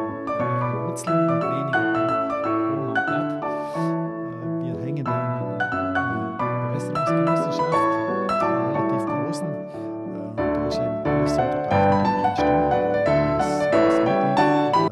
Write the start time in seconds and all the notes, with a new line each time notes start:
Already playing: C#5 A5 C#6
0.08 A3 C#4 E4
0.27 D5 D6
0.39 B2 C#5 C#6
0.61 D5 B5 D6
0.73 G#3 B3 E4
1.07 E3 E5 E6
1.28 D5 D6
1.41 G#3 C#4 F#4 E5 C#6 E6
1.73 A2 F#5 F#6
1.95 E5 E6
2.09 A3 C#4 E4 E5 E6
2.30 D5 D6
2.44 A2 E5 C#6 E6
2.75 A3 C#4 G4
2.96 F#5 F#6
3.08 D3 E5 E6
3.42 A3 D4 F#4 D5 A5 D6
3.74 E3 C#5 A5 C#6
4.06 A3 E4
4.42 E3
4.73 G#3 B3 E4
5.06 B2 E5 B5 E6
5.40 F#3 B3 D4
5.60 F#5 F#6
5.72 F#2 E5 E6
5.95 F#5 C#6 F#6
6.09 F#3 A#3 E4
6.39 B2 D5 B5 D6
6.73 F#3 B3 D4
6.95 E5 E6
7.07 E3 D5 D6
7.27 E5 B5 E6
7.39 G#3 B3 D4
7.59 B4 B5
7.72 A2 C#5 A5 C#6
8.07 G3 B3 F#4
8.29 E5 E6
8.41 A2 F#3 A3 F#4 D5 A5 D6
8.74 A2 G3 A3 E4 C#5 A5 C#6
9.07 D3 D5 A5 D6
9.41 F#3 A3 D4
9.74 A2
10.05 F#3 A3 D4
10.38 D2 D3 F#4 A4 D5
10.72 F#3 A3 D4 E5
11.05 D2 D3 F#4 A4 D5
11.26 E5
11.38 A3 C4 D4 C5 D5 F#5
11.71 G1 G2 B4 D5 G5
11.92 B5
12.05 F#3 B3 D4 A5
12.24 F#5
12.38 D2 D3 B4 D5 G5
12.71 F#3 B3 D4 B4 D5 F#5
12.94 D5
13.06 D2 D3 A4 E5
13.39 F#3 A3 D4 A4 D5 F#5
13.60 D5
13.72 A1 A2 B4 C#5 E5
14.06 G3 B3 C#4 C#5 E5 G5
14.37 D3 F#4 D5 F#5 A5
14.73 E3 G4 B5